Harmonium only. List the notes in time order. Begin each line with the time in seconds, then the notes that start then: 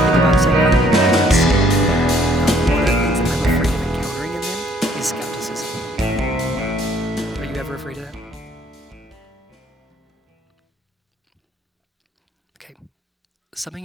Already playing: F#3 D#4
0.00 D#5
0.21 C#5
0.58 D#5
0.93 F#3 B3 D#4
1.34 G#4 B4
6.00 A3 A4 E5